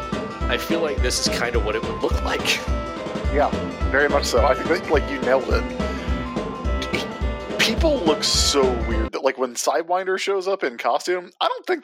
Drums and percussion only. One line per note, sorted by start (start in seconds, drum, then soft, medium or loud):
0.02 ride medium
0.12 snare loud
0.12 ride medium
0.30 ride medium
0.41 kick loud
0.41 ride medium
0.59 ride medium
0.70 snare loud
0.70 ride medium
0.87 ride medium
0.98 kick loud
0.98 ride medium
1.16 ride medium
1.26 snare loud
1.26 ride medium
1.44 ride medium
1.54 kick loud
1.54 ride medium
1.72 ride medium
1.83 snare loud
1.83 ride medium
2.00 ride medium
2.11 kick loud
2.11 ride loud
2.29 ride medium
2.39 snare loud
2.39 ride medium
2.57 ride medium
2.68 kick loud
2.68 ride medium
2.86 ride medium
2.96 snare medium
3.06 snare medium
3.15 snare loud
3.24 kick loud
3.24 ride loud
3.42 ride medium
3.52 snare loud
3.52 ride medium
3.71 ride medium
3.81 kick loud
3.81 ride medium
3.99 ride medium
4.09 snare loud
4.09 ride medium
4.27 ride medium
4.37 kick loud
4.37 ride medium
4.55 ride medium
4.65 snare loud
4.65 ride medium
4.83 snare soft
4.83 ride medium
4.94 kick loud
4.94 ride medium
5.12 ride medium
5.22 snare loud
5.22 ride medium
5.40 ride medium
5.51 kick loud
5.51 ride loud
5.69 ride medium
5.79 snare loud
5.79 ride loud
5.97 ride medium
6.08 kick loud
6.08 ride medium
6.26 ride medium
6.36 snare loud
6.36 ride medium
6.54 ride medium
6.65 kick loud
6.65 ride medium
6.83 ride medium
6.93 snare loud
6.93 ride medium
7.11 ride medium
7.21 kick loud
7.21 ride medium
7.39 ride medium
7.50 snare medium
7.59 snare medium
7.69 snare loud
7.78 kick loud
7.78 ride loud
7.96 snare soft
7.96 ride medium
8.06 snare loud
8.06 ride medium
8.24 ride medium
8.34 kick medium
8.34 snare soft
8.34 ride medium
8.52 ride medium
8.63 snare loud
8.63 ride medium
8.80 kick medium
8.80 ride medium
8.91 kick loud
8.91 snare soft
8.91 ride medium